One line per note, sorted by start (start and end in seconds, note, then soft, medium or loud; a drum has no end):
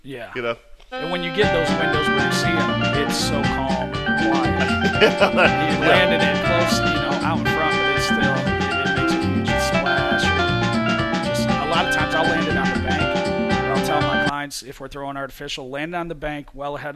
0.92 1.43 C4 medium
1.41 1.65 C2 medium
1.41 2.43 C3 medium
1.41 1.68 D4 medium
1.41 1.54 G4 medium
1.41 2.44 G4 medium
1.41 kick medium
1.41 snare medium
1.41 low agogo medium
1.41 maracas medium
1.56 1.66 G4 medium
1.67 2.12 C2 medium
1.67 1.93 D4 medium
1.67 1.85 E4 medium
1.67 snare medium
1.67 low conga medium
1.67 low agogo medium
1.67 maracas medium
1.80 1.95 F4 medium
1.80 1.91 G5 medium
1.93 2.40 G3 medium
1.93 2.18 D4 medium
1.93 2.21 G4 loud
1.93 2.04 D5 medium
1.93 kick medium
1.93 maracas medium
2.06 2.16 G5 medium
2.06 high conga medium
2.17 2.40 C3 medium
2.17 2.41 D4 medium
2.17 2.43 F4 medium
2.17 2.29 G5 medium
2.17 snare medium
2.17 low conga medium
2.17 low agogo medium
2.17 maracas medium
2.30 2.41 D5 medium
2.30 snare medium
2.43 2.66 A#1 medium
2.43 3.41 A#2 medium
2.43 2.67 D4 medium
2.43 2.54 F4 medium
2.43 2.72 F4 medium
2.43 kick medium
2.43 low conga medium
2.43 maracas medium
2.56 2.67 F4 medium
2.56 snare medium
2.56 low agogo medium
2.68 2.91 A#1 medium
2.68 3.41 D4 medium
2.68 2.94 D4 medium
2.68 2.80 D5 medium
2.68 high conga medium
2.81 2.92 F5 medium
2.81 snare medium
2.93 3.44 F3 medium
2.93 3.17 A#3 medium
2.93 3.41 A#4 medium
2.93 3.05 D5 medium
2.93 kick medium
2.93 maracas medium
3.06 snare medium
3.06 low agogo medium
3.18 3.41 A#1 medium
3.18 3.67 C4 medium
3.18 3.41 F4 medium
3.18 low conga medium
3.18 maracas medium
3.32 high conga medium
3.32 maracas soft
3.43 3.66 C2 medium
3.43 3.94 C3 medium
3.43 3.55 G4 medium
3.43 4.43 G4 medium
3.43 kick medium
3.43 snare medium
3.43 low agogo medium
3.43 maracas medium
3.67 4.13 C2 medium
3.67 4.42 D4 medium
3.67 snare medium
3.67 low conga medium
3.67 low agogo medium
3.67 maracas medium
3.82 muted clean electric guitar stroke medium
3.94 4.19 D3 medium
3.94 4.05 D5 medium
3.94 kick medium
3.94 snare soft
3.94 maracas medium
4.06 4.17 G5 medium
4.06 high conga medium
4.17 4.42 E2 medium
4.17 4.44 E3 medium
4.17 4.30 G5 medium
4.17 snare medium
4.17 low conga medium
4.17 low agogo medium
4.17 maracas medium
4.32 4.42 D5 medium
4.32 snare medium
4.32 maracas soft
4.43 4.67 F2 medium
4.43 5.44 F3 medium
4.43 4.56 G4 medium
4.43 4.95 G4 medium
4.43 kick medium
4.43 low conga medium
4.43 maracas medium
4.56 4.67 G4 medium
4.56 snare medium
4.56 low agogo medium
4.68 4.92 F2 medium
4.68 5.42 F4 medium
4.68 4.80 F5 medium
4.68 high conga medium
4.68 maracas medium
4.81 4.92 G5 medium
4.81 snare medium
4.93 5.43 C4 medium
4.93 5.44 D4 medium
4.93 5.20 G4 medium
4.93 5.05 F5 medium
4.93 kick medium
4.93 maracas medium
5.07 snare medium
5.07 low agogo medium
5.18 5.42 C#2 medium
5.18 low conga medium
5.18 maracas medium
5.22 5.46 G4 medium
5.32 high conga medium
5.32 maracas soft
5.43 5.67 C2 loud
5.43 6.46 C3 medium
5.43 5.67 C4 medium
5.43 5.56 G4 medium
5.43 kick medium
5.43 snare medium
5.43 low agogo medium
5.43 maracas medium
5.47 5.96 G3 soft
5.47 5.72 D4 medium
5.47 5.97 G4 medium
5.57 5.68 G4 medium
5.67 5.82 C4 medium
5.67 snare medium
5.67 low conga medium
5.67 low agogo medium
5.67 maracas medium
5.71 6.15 C2 medium
5.71 6.44 D4 medium
5.81 5.93 E4 medium
5.81 5.93 G5 medium
5.94 6.44 G3 medium
5.94 6.18 D4 loud
5.94 6.06 D5 medium
5.94 kick medium
5.94 snare soft
5.94 maracas medium
5.99 6.21 G4 medium
6.07 6.18 G5 medium
6.07 high conga medium
6.19 6.43 F2 medium
6.19 6.43 D4 medium
6.19 6.47 G4 medium
6.19 6.31 G5 medium
6.19 snare medium
6.19 low conga medium
6.19 low agogo medium
6.19 maracas medium
6.32 6.43 D5 medium
6.32 snare medium
6.32 maracas soft
6.43 6.68 A#1 medium
6.43 6.97 A#2 medium
6.43 6.72 E4 loud
6.43 6.56 F4 medium
6.43 kick medium
6.43 low conga medium
6.43 maracas medium
6.48 7.47 F3 medium
6.48 6.72 D4 medium
6.57 6.68 F4 medium
6.57 snare medium
6.57 low agogo medium
6.69 6.93 A#1 medium
6.69 7.21 F4 loud
6.69 6.81 D5 medium
6.69 high conga medium
6.69 maracas medium
6.74 7.45 D4 medium
6.83 6.94 F5 medium
6.83 snare medium
6.95 7.22 A2 medium
6.95 7.07 D5 medium
6.95 kick medium
6.95 maracas medium
7.09 snare medium
7.09 low agogo medium
7.21 7.43 A#1 medium
7.21 7.47 A#2 medium
7.21 low conga medium
7.21 maracas medium
7.34 snare soft
7.34 high conga medium
7.34 maracas soft
7.45 7.69 C2 loud
7.45 8.47 C3 medium
7.45 7.96 G3 medium
7.45 7.73 D4 medium
7.45 7.57 G4 medium
7.45 8.43 G4 loud
7.45 kick medium
7.45 snare medium
7.45 low agogo medium
7.45 maracas medium
7.59 7.69 G4 medium
7.71 8.16 C2 medium
7.71 7.97 D4 medium
7.71 snare medium
7.71 low agogo medium
7.71 maracas medium
7.84 7.95 G5 medium
7.84 maracas soft
7.96 8.44 G3 medium
7.96 8.21 D4 medium
7.96 8.08 D5 medium
7.96 kick medium
7.96 snare soft
7.96 maracas medium
8.09 8.19 G5 medium
8.09 high conga medium
8.21 8.44 C3 medium
8.21 8.44 D4 medium
8.21 8.33 G5 medium
8.21 snare medium
8.21 low conga medium
8.21 low agogo medium
8.34 8.45 D5 medium
8.34 snare medium
8.34 maracas soft
8.45 8.69 F2 medium
8.45 9.48 F3 medium
8.45 9.46 C4 medium
8.45 8.71 F4 medium
8.45 8.58 G4 medium
8.45 kick medium
8.45 low conga medium
8.45 maracas medium
8.50 9.46 G4 medium
8.60 8.70 G4 medium
8.60 snare medium
8.60 low agogo medium
8.71 8.95 F2 medium
8.71 9.45 F4 medium
8.71 8.83 F5 medium
8.71 maracas medium
8.85 8.96 G5 medium
8.85 snare medium
8.85 maracas soft
8.96 9.21 E3 medium
8.96 9.44 C4 medium
8.96 9.08 F5 medium
8.96 kick medium
8.96 snare soft
8.96 maracas medium
9.10 snare medium
9.10 low agogo medium
9.21 9.44 G2 medium
9.21 9.46 D3 medium
9.21 low conga medium
9.21 maracas medium
9.35 high conga medium
9.35 maracas soft
9.47 9.70 C2 loud
9.47 10.48 C3 medium
9.47 9.72 D4 medium
9.47 9.59 G4 medium
9.47 10.48 G4 soft
9.47 kick medium
9.47 snare medium
9.47 low agogo medium
9.47 maracas medium
9.60 9.71 G4 medium
9.72 10.17 C2 medium
9.72 9.97 D4 medium
9.72 9.80 E4 medium
9.72 snare medium
9.72 low conga medium
9.72 low agogo medium
9.72 maracas medium
9.86 10.20 F4 medium
9.86 9.96 G5 medium
9.97 10.23 D4 medium
9.97 10.09 D5 medium
9.97 kick medium
9.97 maracas medium
10.11 10.21 G5 medium
10.11 high conga medium
10.22 10.45 F2 medium
10.22 10.46 D4 medium
10.22 10.34 G5 medium
10.22 snare medium
10.22 low conga medium
10.22 low agogo medium
10.22 maracas medium
10.26 10.37 G4 loud
10.36 10.77 F4 loud
10.36 10.47 D5 medium
10.36 snare medium
10.36 maracas soft
10.47 10.71 A#1 medium
10.47 11.46 A#2 medium
10.47 10.74 D4 medium
10.47 muted clean electric guitar stroke medium
10.47 kick medium
10.47 low conga medium
10.47 maracas medium
10.61 10.72 F4 medium
10.61 snare medium
10.61 low agogo medium
10.73 10.96 A#1 medium
10.73 11.25 E4 medium
10.73 muted steel-string acoustic guitar stroke medium
10.73 high conga medium
10.73 maracas medium
10.86 10.97 F5 medium
10.86 snare medium
10.98 11.49 F3 medium
10.98 11.47 D4 medium
10.98 11.10 D5 medium
10.98 kick medium
10.98 maracas medium
11.12 snare medium
11.12 low agogo medium
11.23 11.46 B1 medium
11.23 11.52 D4 medium
11.23 low conga medium
11.23 maracas medium
11.37 high conga medium
11.37 maracas soft
11.48 11.72 C2 loud
11.48 12.50 C3 medium
11.48 12.50 C4 medium
11.48 11.60 G4 medium
11.48 12.00 G4 medium
11.48 kick medium
11.48 snare medium
11.48 low agogo medium
11.48 maracas medium
11.62 11.72 G4 medium
11.73 12.18 C2 medium
11.73 12.47 D4 medium
11.73 snare medium
11.73 low conga medium
11.73 low agogo medium
11.73 maracas medium
11.87 11.97 G5 medium
11.98 12.47 G3 medium
11.98 12.25 G4 medium
11.98 12.10 D5 medium
11.98 kick medium
11.98 maracas medium
12.12 12.22 G5 medium
12.12 snare soft
12.23 12.47 C2 medium
12.23 12.51 G4 medium
12.23 12.35 G5 medium
12.23 snare medium
12.23 low conga medium
12.23 low agogo medium
12.23 maracas medium
12.37 12.48 D5 medium
12.37 snare medium
12.37 maracas soft
12.49 12.72 F2 medium
12.49 13.51 F3 medium
12.49 12.99 C4 medium
12.49 12.74 F4 medium
12.49 12.61 G4 medium
12.49 kick medium
12.49 low conga medium
12.49 maracas medium
12.53 13.00 G4 medium
12.63 12.73 G4 medium
12.63 snare medium
12.63 low agogo medium
12.74 12.98 F2 medium
12.74 13.48 F4 medium
12.74 muted clean electric guitar stroke medium
12.74 high conga medium
12.74 maracas medium
12.88 12.98 G5 medium
12.88 snare medium
12.99 13.47 C4 medium
12.99 13.53 D4 medium
12.99 13.24 G4 medium
12.99 13.11 F5 medium
12.99 kick medium
12.99 maracas medium
13.15 snare medium
13.15 low agogo medium
13.25 13.48 D2 loud
13.25 13.50 G4 medium
13.25 low conga medium
13.25 maracas medium
13.38 high conga medium
13.50 13.73 C2 loud
13.50 14.29 C3 medium
13.50 13.99 G3 medium
13.50 13.76 C4 medium
13.50 13.75 D4 medium
13.50 13.61 G4 medium
13.50 14.00 G4 medium
13.50 kick medium
13.50 snare medium
13.50 low agogo medium
13.50 maracas medium
13.62 13.73 G4 medium
13.75 14.20 C2 medium
13.75 13.91 C4 medium
13.75 14.29 D4 medium
13.75 snare medium
13.75 low conga soft
13.75 low agogo medium
13.75 maracas medium
13.88 14.00 E4 medium
13.88 13.99 G5 medium
14.01 14.29 G3 medium
14.01 14.24 D4 medium
14.01 14.26 G4 medium
14.01 14.12 D5 medium
14.01 kick medium
14.01 maracas medium
14.13 14.23 G5 medium
14.13 high conga medium
14.25 14.29 G5 medium
14.25 low conga medium
14.25 maracas medium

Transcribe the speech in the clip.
Yeah. You know. And when you get those windows where you see them, it's so calm and quiet. and you're Yeah. landing it close, you know, out in front, but it's still it, it makes a huge splash. Or you just a lot of times I'll land it on the bank, or I'll tell my clients if we're throwing artificial, land on the bank well ahead